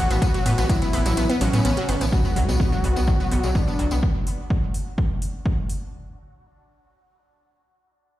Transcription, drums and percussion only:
0.11 closed hi-hat soft
0.11 tambourine medium
0.22 kick loud
0.22 closed hi-hat medium
0.22 tambourine medium
0.34 closed hi-hat soft
0.34 tambourine soft
0.46 open hi-hat loud
0.46 ride medium
0.58 closed hi-hat soft
0.58 tambourine medium
0.69 kick loud
0.69 closed hi-hat medium
0.69 tambourine medium
0.82 closed hi-hat soft
0.82 tambourine soft
0.93 open hi-hat medium
0.93 ride medium
1.06 closed hi-hat soft
1.06 tambourine medium
1.17 closed hi-hat medium
1.17 tambourine medium
1.30 closed hi-hat soft
1.30 tambourine soft
1.41 open hi-hat loud
1.41 ride medium
1.53 closed hi-hat soft
1.53 tambourine medium
1.65 closed hi-hat medium
1.65 tambourine medium
1.77 closed hi-hat soft
1.77 tambourine soft
1.89 open hi-hat medium
1.89 ride medium
2.01 closed hi-hat soft
2.01 tambourine medium
2.12 kick loud
2.12 tambourine medium
2.25 tambourine soft
2.36 open hi-hat loud
2.49 tambourine medium
2.60 kick loud
2.73 tambourine soft
2.84 open hi-hat medium
2.96 tambourine medium
3.07 kick loud
3.07 tambourine medium
3.20 tambourine soft
3.31 open hi-hat loud
3.43 tambourine medium
3.55 kick loud
3.55 tambourine medium
3.68 tambourine soft
3.79 open hi-hat medium
3.91 tambourine medium
4.03 kick loud
4.27 open hi-hat loud
4.50 kick loud
4.74 open hi-hat medium
4.98 kick loud
5.22 open hi-hat loud
5.46 kick loud
5.69 open hi-hat medium

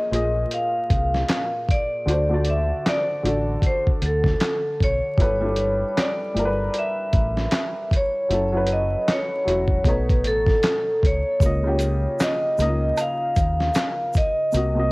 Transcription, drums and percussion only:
0.13 closed hi-hat medium
0.51 closed hi-hat medium
0.90 kick medium
0.90 closed hi-hat medium
1.14 snare soft
1.28 snare loud
1.28 clap medium
1.28 closed hi-hat medium
1.69 kick medium
1.69 closed hi-hat medium
2.08 closed hi-hat medium
2.45 closed hi-hat medium
2.86 snare loud
2.86 clap medium
2.86 closed hi-hat medium
3.25 closed hi-hat medium
3.62 kick medium
3.62 closed hi-hat medium
3.87 kick medium
4.02 closed hi-hat medium
4.24 kick medium
4.24 snare soft
4.40 snare loud
4.40 clap medium
4.40 closed hi-hat medium
4.80 kick medium
4.80 closed hi-hat medium
5.18 kick loud
5.18 closed hi-hat medium
5.56 closed hi-hat medium
5.98 snare loud
5.98 clap medium
5.98 closed hi-hat medium
6.37 closed hi-hat medium
6.74 closed hi-hat medium
7.13 kick medium
7.13 closed hi-hat medium
7.37 snare soft
7.51 snare loud
7.51 clap medium
7.51 closed hi-hat medium
7.91 kick medium
7.91 closed hi-hat medium
8.31 closed hi-hat medium
8.67 closed hi-hat medium
9.08 snare loud
9.08 clap medium
9.08 closed hi-hat medium
9.48 closed hi-hat medium
9.68 kick medium
9.85 kick medium
9.85 closed hi-hat medium
10.09 kick medium
10.09 closed hi-hat soft
10.24 closed hi-hat medium
10.46 kick medium
10.46 snare soft
10.63 snare loud
10.63 clap medium
10.63 closed hi-hat medium
11.03 kick medium
11.03 closed hi-hat medium
11.40 kick loud
11.40 closed hi-hat medium
11.40 shaker medium
11.79 closed hi-hat medium
11.79 shaker medium
12.19 snare loud
12.19 clap medium
12.19 closed hi-hat medium
12.19 shaker medium
12.58 closed hi-hat medium
12.58 shaker soft
12.97 closed hi-hat medium
12.97 high woodblock medium
12.97 shaker medium
13.36 kick medium
13.36 closed hi-hat medium
13.36 shaker soft
13.60 snare soft
13.74 snare loud
13.74 clap medium
13.74 closed hi-hat medium
13.74 shaker medium
14.13 kick medium
14.13 closed hi-hat medium
14.13 shaker soft
14.52 closed hi-hat medium
14.52 shaker medium

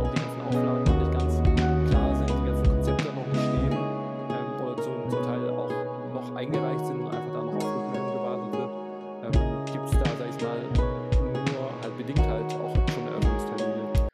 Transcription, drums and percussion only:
0.16 finger snap medium
0.16 snare loud
0.16 closed hi-hat medium
0.52 closed hi-hat medium
0.86 kick loud
0.86 closed hi-hat medium
1.20 closed hi-hat medium
1.45 kick medium
1.57 finger snap medium
1.57 snare loud
1.57 closed hi-hat medium
1.91 kick loud
1.91 closed hi-hat medium
2.28 closed hi-hat medium
2.65 kick medium
2.65 closed hi-hat medium
2.99 finger snap medium
2.99 snare loud
2.99 closed hi-hat medium
3.34 open hi-hat soft
9.33 kick loud
9.33 closed hi-hat medium
9.67 closed hi-hat medium
9.92 kick medium
10.05 finger snap medium
10.05 snare loud
10.05 closed hi-hat medium
10.39 closed hi-hat medium
10.75 kick medium
10.75 closed hi-hat medium
11.12 kick medium
11.12 closed hi-hat medium
11.47 finger snap medium
11.47 snare medium
11.47 closed hi-hat medium
11.83 closed hi-hat medium
12.16 kick loud
12.16 closed hi-hat medium
12.50 closed hi-hat medium
12.75 kick medium
12.87 finger snap medium
12.87 snare loud
12.87 closed hi-hat medium
13.22 kick medium
13.22 closed hi-hat medium
13.58 closed hi-hat medium
13.95 kick medium
13.95 closed hi-hat medium

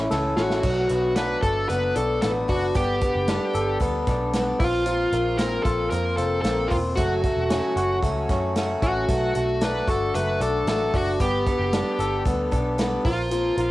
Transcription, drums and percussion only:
0.11 snare medium
0.37 snare medium
0.50 snare medium
0.63 kick medium
0.63 crash medium
0.89 closed hi-hat medium
1.16 snare loud
1.16 closed hi-hat medium
1.43 kick medium
1.43 closed hi-hat medium
1.69 closed hi-hat medium
1.96 closed hi-hat medium
2.22 snare medium
2.22 closed hi-hat medium
2.49 kick medium
2.49 open hi-hat medium
2.75 kick medium
2.75 closed hi-hat medium
3.01 kick medium
3.01 closed hi-hat medium
3.28 snare loud
3.28 closed hi-hat medium
3.55 closed hi-hat medium
3.81 kick medium
3.81 closed hi-hat medium
4.07 kick medium
4.07 snare soft
4.07 closed hi-hat medium
4.33 snare medium
4.33 closed hi-hat medium
4.60 kick loud
4.60 open hi-hat medium
4.86 closed hi-hat medium
5.12 closed hi-hat medium
5.39 snare loud
5.39 closed hi-hat medium
5.65 kick medium
5.65 closed hi-hat medium
5.92 closed hi-hat medium
6.18 closed hi-hat medium
6.44 snare loud
6.44 closed hi-hat medium
6.71 kick medium
6.71 open hi-hat medium
6.97 kick medium
6.97 closed hi-hat medium
7.24 kick medium
7.24 closed hi-hat medium
7.50 snare loud
7.50 closed hi-hat medium
7.77 closed hi-hat medium
8.03 kick medium
8.03 closed hi-hat medium
8.29 kick medium
8.29 snare soft
8.29 closed hi-hat medium
8.56 snare medium
8.56 closed hi-hat medium
8.82 kick medium
8.82 closed hi-hat medium
9.08 kick medium
9.08 closed hi-hat medium
9.35 closed hi-hat medium
9.61 snare loud
9.61 closed hi-hat medium
9.88 kick medium
9.88 closed hi-hat medium
10.15 closed hi-hat medium
10.41 closed hi-hat medium
10.67 snare medium
10.67 closed hi-hat medium
10.94 kick medium
10.94 open hi-hat medium
11.20 kick medium
11.20 closed hi-hat medium
11.47 kick medium
11.47 closed hi-hat medium
11.73 snare loud
11.73 closed hi-hat medium
12.00 closed hi-hat medium
12.26 kick medium
12.26 closed hi-hat medium
12.52 kick medium
12.52 closed hi-hat medium
12.79 snare medium
12.79 closed hi-hat medium
13.05 kick medium
13.05 open hi-hat medium
13.31 closed hi-hat medium
13.57 closed hi-hat medium

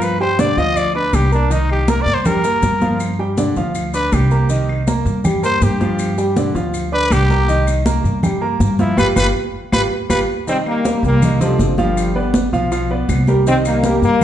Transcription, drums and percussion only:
0.01 high conga soft
0.01 claves medium
0.01 maracas medium
0.20 high conga soft
0.39 high conga loud
0.39 maracas medium
0.58 high conga soft
0.58 maracas soft
0.76 high conga soft
0.76 claves medium
0.76 maracas medium
0.95 high conga soft
1.13 high conga medium
1.13 claves medium
1.13 maracas medium
1.32 maracas soft
1.51 high conga soft
1.51 maracas medium
1.69 high conga soft
1.69 claves medium
1.88 high conga medium
1.88 maracas medium
2.07 high conga soft
2.07 maracas soft
2.25 high conga soft
2.25 low conga loud
2.25 claves medium
2.25 maracas medium
2.44 high conga soft
2.44 maracas medium
2.63 high conga medium
2.63 maracas medium
2.81 high conga medium
2.81 maracas soft
3.00 high conga soft
3.00 claves medium
3.00 maracas medium
3.19 high conga soft
3.37 high conga medium
3.37 maracas medium
3.56 high conga soft
3.56 maracas soft
3.75 high conga soft
3.75 claves medium
3.75 maracas medium
3.94 high conga soft
3.94 maracas medium
4.12 high conga medium
4.12 claves medium
4.12 maracas medium
4.31 maracas soft
4.49 high conga soft
4.49 maracas medium
4.69 high conga soft
4.69 claves medium
4.87 high conga loud
4.87 maracas medium
5.06 high conga soft
5.06 maracas soft
5.25 high conga soft
5.25 low conga loud
5.25 claves medium
5.25 maracas medium
5.44 high conga soft
5.44 maracas medium
5.62 high conga medium
5.62 maracas medium
5.81 high conga medium
5.81 maracas soft
5.99 high conga soft
5.99 claves medium
5.99 maracas medium
6.18 high conga soft
6.18 maracas medium
6.37 high conga loud
6.37 maracas medium
6.55 high conga soft
6.55 maracas soft
6.74 high conga soft
6.74 claves medium
6.74 maracas medium
6.93 high conga soft
7.11 high conga medium
7.11 claves medium
7.11 maracas medium
7.30 high conga medium
7.30 maracas soft
7.49 high conga soft
7.49 maracas medium
7.67 high conga soft
7.67 claves medium
7.67 maracas medium
7.86 high conga loud
7.86 maracas medium
8.04 high conga soft
8.04 maracas soft
8.23 high conga soft
8.23 low conga medium
8.23 claves medium
8.23 maracas medium
8.42 high conga soft
8.60 high conga medium
8.60 maracas medium
8.79 high conga medium
8.79 maracas soft
8.98 high conga loud
8.98 claves loud
8.98 maracas loud
9.16 high conga loud
9.16 claves loud
9.16 maracas loud
9.72 high conga loud
9.72 claves loud
9.72 maracas loud
10.10 high conga loud
10.10 claves loud
10.10 maracas loud
10.48 high conga soft
10.48 maracas medium
10.66 high conga soft
10.66 claves medium
10.85 high conga loud
10.85 maracas medium
11.04 high conga soft
11.04 maracas soft
11.22 high conga soft
11.22 low conga medium
11.22 claves medium
11.22 maracas medium
11.41 high conga soft
11.41 low conga medium
11.41 maracas medium
11.59 high conga medium
11.59 maracas medium
11.78 high conga medium
11.78 maracas soft
11.97 high conga soft
11.97 claves medium
11.97 maracas medium
12.16 high conga soft
12.34 high conga loud
12.34 maracas medium
12.53 high conga soft
12.53 maracas soft
12.71 high conga soft
12.71 claves medium
12.71 maracas medium
12.90 high conga soft
13.09 high conga medium
13.09 claves medium
13.09 maracas medium
13.27 high conga medium
13.27 maracas soft
13.46 high conga soft
13.46 maracas medium
13.65 high conga soft
13.65 claves medium
13.65 maracas medium
13.84 high conga loud
13.84 maracas medium
14.02 high conga soft
14.02 maracas soft

